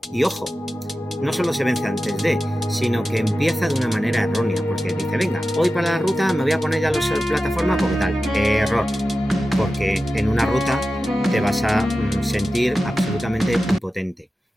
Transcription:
0.03 string section G#2 D#3 B3 G#4, closed hi-hat
0.25 closed hi-hat
0.30 closed hi-hat
0.36 closed hi-hat
0.46 closed hi-hat
0.68 closed hi-hat
0.90 closed hi-hat
1.11 closed hi-hat
1.33 closed hi-hat
1.44 closed hi-hat
1.54 closed hi-hat
1.76 closed hi-hat
1.97 closed hi-hat
2.03 closed hi-hat
2.09 closed hi-hat
2.19 closed hi-hat
2.41 closed hi-hat
2.62 closed hi-hat
2.84 closed hi-hat
3.05 closed hi-hat
3.17 closed hi-hat
3.27 closed hi-hat
3.48 string section A#4, closed hi-hat
3.70 closed hi-hat
3.76 closed hi-hat
3.81 closed hi-hat
3.92 closed hi-hat
4.13 closed hi-hat
4.35 closed hi-hat
4.56 closed hi-hat
4.78 closed hi-hat
4.89 closed hi-hat
5.00 closed hi-hat
5.21 closed hi-hat
5.43 closed hi-hat
5.48 closed hi-hat
5.54 closed hi-hat
5.64 closed hi-hat
5.86 closed hi-hat
6.07 closed hi-hat
6.29 closed hi-hat
6.51 closed hi-hat
6.62 closed hi-hat
6.72 closed hi-hat
6.94 string section C#2 C#3 G#3 F4, cello F4, closed hi-hat
7.15 closed hi-hat
7.21 closed hi-hat
7.27 closed hi-hat
7.37 closed hi-hat
7.59 cello D#4, closed hi-hat
7.80 snare, closed hi-hat
8.02 closed hi-hat
8.23 cello C#4, closed hi-hat
8.35 closed hi-hat
8.45 closed hi-hat
8.66 closed hi-hat
8.88 closed hi-hat
8.94 closed hi-hat
8.99 closed hi-hat
9.10 closed hi-hat
9.31 snare, closed hi-hat
9.53 snare, closed hi-hat
9.74 closed hi-hat
9.96 closed hi-hat
10.07 closed hi-hat
10.18 closed hi-hat
10.39 cello C#4, closed hi-hat
10.61 closed hi-hat
10.66 closed hi-hat
10.72 closed hi-hat
10.82 closed hi-hat
11.04 cello B3, closed hi-hat
11.26 snare, closed hi-hat
11.47 closed hi-hat
11.69 cello A#3, closed hi-hat
11.80 closed hi-hat
11.90 closed hi-hat
12.12 closed hi-hat
12.33 closed hi-hat
12.39 closed hi-hat
12.45 closed hi-hat
12.55 closed hi-hat
12.77 snare, closed hi-hat
12.98 snare, closed hi-hat
13.20 closed hi-hat
13.41 snare, closed hi-hat
13.53 snare, closed hi-hat
13.63 closed hi-hat
13.70 snare

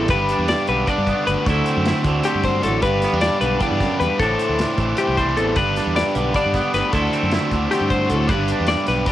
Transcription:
Already playing: fingered electric bass A1, clean electric guitar G3 D4 A4
0.08 fingered electric bass G1, clean electric guitar G2 B4, overdriven electric guitar G3 B3 D4 G4 B4, kick, closed hi-hat
0.29 clean electric guitar D4, closed hi-hat
0.38 fingered electric bass E2
0.48 clean electric guitar D5, snare, closed hi-hat
0.67 fingered electric bass B1, clean electric guitar D3 B4, closed hi-hat
0.86 overdriven electric guitar G3 B3 D4 G4 B4, clean electric guitar D4 D5, kick, closed hi-hat
0.98 fingered electric bass G2
1.07 clean electric guitar B3, kick, closed hi-hat
1.27 fingered electric bass G1, clean electric guitar D2 B4, closed hi-hat
1.46 fingered electric bass D2, clean electric guitar D2 E4 A4, overdriven electric guitar D3 F#3 A3 D4 F#4 C5, kick, closed hi-hat
1.66 clean electric guitar C4, closed hi-hat
1.77 fingered electric bass F#2
1.85 clean electric guitar E4, snare, closed hi-hat
2.04 fingered electric bass D2, clean electric guitar D3, kick, closed hi-hat
2.24 overdriven electric guitar D3 F#3 A3 D4 F#4 C5, clean electric guitar C4 G4, closed hi-hat
2.35 fingered electric bass G2
2.43 clean electric guitar C5, kick, closed hi-hat
2.63 fingered electric bass A1, clean electric guitar A2 A4, closed hi-hat
2.81 fingered electric bass G1, clean electric guitar G2 B4, overdriven electric guitar G3 B3 D4 G4 B4, kick, closed hi-hat
3.02 clean electric guitar B3, snare, closed hi-hat
3.13 fingered electric bass E2, clean electric guitar D4
3.21 clean electric guitar D5, snare, closed hi-hat
3.41 fingered electric bass B1, clean electric guitar D3 B4, closed hi-hat
3.59 clean electric guitar E2 D5, overdriven electric guitar G3 B3 D4 G4 B4, kick, closed hi-hat
3.71 fingered electric bass G2
3.80 clean electric guitar F#2, kick, snare, closed hi-hat
4.00 fingered electric bass E2, clean electric guitar G2 B4, closed hi-hat
4.18 fingered electric bass A1, overdriven electric guitar A2 E3 A3 C4 E4 C5, clean electric guitar A2 A4, kick, closed hi-hat
4.22 clean electric guitar D4
4.39 closed hi-hat
4.49 fingered electric bass D2
4.59 clean electric guitar D4, snare, closed hi-hat
4.78 fingered electric bass A1, clean electric guitar E3, kick, closed hi-hat
4.97 overdriven electric guitar A2 E3 A3 C4 E4 C5, clean electric guitar G4, closed hi-hat
5.08 fingered electric bass C2
5.17 clean electric guitar G3 C5, kick, closed hi-hat
5.37 fingered electric bass A1, clean electric guitar E2 A4, closed hi-hat
5.56 fingered electric bass G1, clean electric guitar G2 B4, overdriven electric guitar G3 B3 D4 G4 B4, kick, closed hi-hat
5.76 clean electric guitar D4, snare, closed hi-hat
5.86 fingered electric bass E2
5.96 clean electric guitar D5, snare, closed hi-hat
6.15 fingered electric bass B1, clean electric guitar D3 B4, closed hi-hat
6.34 overdriven electric guitar G3 B3 D4 G4 B4, clean electric guitar D4 D5, kick, snare, closed hi-hat
6.45 fingered electric bass G2
6.54 clean electric guitar B3, kick, snare, closed hi-hat
6.74 fingered electric bass G1, clean electric guitar D2 B4, snare, closed hi-hat
6.92 fingered electric bass D2, clean electric guitar D2 E4 A4, overdriven electric guitar D3 F#3 A3 D4 F#4 C5, kick, closed hi-hat
7.13 clean electric guitar C4, closed hi-hat
7.23 fingered electric bass F#2
7.32 clean electric guitar E4, snare, closed hi-hat
7.51 fingered electric bass D2, clean electric guitar D3, kick, closed hi-hat
7.70 overdriven electric guitar D3 F#3 A3 D4 F#4 C5, clean electric guitar C4 G4, snare, closed hi-hat
7.81 fingered electric bass G2
7.90 clean electric guitar C5, kick, closed hi-hat
8.10 fingered electric bass D2, clean electric guitar A2 A4, closed hi-hat
8.28 fingered electric bass G1, clean electric guitar G2 B4, overdriven electric guitar G3 B3 D4 G4 B4, kick, closed hi-hat
8.48 clean electric guitar D4, closed hi-hat
8.60 fingered electric bass E2
8.67 clean electric guitar D5, snare, closed hi-hat
8.87 fingered electric bass B1, clean electric guitar B4, snare, closed hi-hat
9.06 overdriven electric guitar D4 G4 B4, clean electric guitar D5, kick, closed hi-hat

